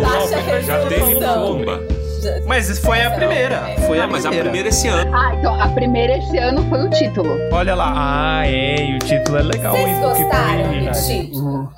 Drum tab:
BD |o--o--o--o--|o--o--o--o--|o--o--o--o--|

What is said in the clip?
Wallpaper já teve tumba. Mas foi a Essa não, primeira. é. Foi Ah, a mas a primeira. primeira esse ano. Ah, então a primeira esse ano foi o título. Olha lá. Ah, é, e o título é legal, hein? Vocês Porque gostaram foi. do título?